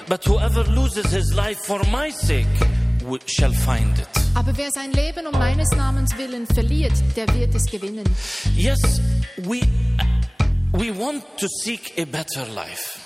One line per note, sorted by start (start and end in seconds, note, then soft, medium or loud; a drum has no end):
0.07 closed hi-hat medium
0.26 0.63 C2 medium
0.26 kick loud
0.26 closed hi-hat loud
0.65 0.85 C2 medium
0.65 closed hi-hat medium
0.86 closed hi-hat medium
1.04 1.41 G1 medium
1.04 kick loud
1.04 cross-stick loud
1.04 closed hi-hat medium
1.44 closed hi-hat medium
1.64 closed hi-hat medium
1.83 kick loud
1.83 closed hi-hat medium
2.23 2.58 G1 medium
2.23 closed hi-hat medium
2.44 closed hi-hat soft
2.61 2.97 A#1 medium
2.61 kick loud
2.61 cross-stick loud
2.61 closed hi-hat medium
3.00 closed hi-hat medium
3.21 closed hi-hat medium
3.38 3.75 A#1 medium
3.38 kick loud
3.38 closed hi-hat loud
3.78 3.97 A#1 medium
3.78 closed hi-hat medium
3.98 closed hi-hat soft
4.15 4.52 F1 medium
4.15 kick loud
4.15 cross-stick loud
4.15 closed hi-hat medium
4.55 closed hi-hat medium
4.75 closed hi-hat soft
4.94 kick loud
4.94 closed hi-hat medium
5.33 5.69 F1 medium
5.33 5.47 F3 medium
5.33 5.47 G#3 medium
5.33 5.47 C4 medium
5.33 5.48 F4 medium
5.33 closed hi-hat medium
5.54 closed hi-hat soft
5.72 6.08 G#1 medium
5.72 kick loud
5.72 cross-stick loud
5.72 closed hi-hat medium
6.10 6.24 F3 medium
6.10 6.25 G#3 medium
6.10 6.25 C4 medium
6.10 6.25 F4 medium
6.10 closed hi-hat medium
6.32 closed hi-hat medium
6.50 6.86 C2 medium
6.50 kick loud
6.50 closed hi-hat loud
6.89 7.08 C2 medium
6.89 7.03 G3 medium
6.89 7.03 C4 medium
6.89 7.03 D#4 medium
6.89 7.04 G4 medium
6.89 closed hi-hat medium
7.10 closed hi-hat soft
7.28 7.64 G1 medium
7.28 kick loud
7.28 cross-stick loud
7.28 closed hi-hat medium
7.67 7.81 G3 medium
7.67 7.81 C4 medium
7.67 7.81 D#4 medium
7.67 7.81 G4 medium
7.67 closed hi-hat medium
7.87 closed hi-hat medium
8.05 kick medium
8.05 closed hi-hat medium
8.45 8.81 G1 medium
8.45 8.58 G3 medium
8.45 8.59 A#3 medium
8.45 8.59 C#4 medium
8.45 8.59 G4 medium
8.45 closed hi-hat medium
8.66 closed hi-hat soft
8.84 9.20 A#1 medium
8.84 kick loud
8.84 cross-stick loud
8.84 closed hi-hat medium
9.22 9.36 G3 medium
9.22 9.36 A#3 medium
9.22 9.36 C#4 medium
9.22 9.37 G4 medium
9.22 closed hi-hat medium
9.44 closed hi-hat medium
9.62 9.98 A#1 medium
9.62 kick loud
9.62 closed hi-hat loud
10.01 10.20 A#1 medium
10.01 10.14 F3 medium
10.01 10.15 A#3 medium
10.01 10.15 C#4 medium
10.01 10.15 F4 medium
10.01 closed hi-hat medium
10.22 closed hi-hat medium
10.39 10.76 F1 medium
10.39 kick loud
10.39 cross-stick medium
10.39 closed hi-hat medium
10.79 10.92 F3 medium
10.79 10.93 A#3 medium
10.79 10.93 C#4 medium
10.79 10.93 F4 medium
10.79 closed hi-hat medium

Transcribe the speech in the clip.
but whoever loses his life for my sake shall find it." Aber wer sein Leben um meines Namens willen verliert, der wird es gewinnen. Yes, we we want to seek a better life.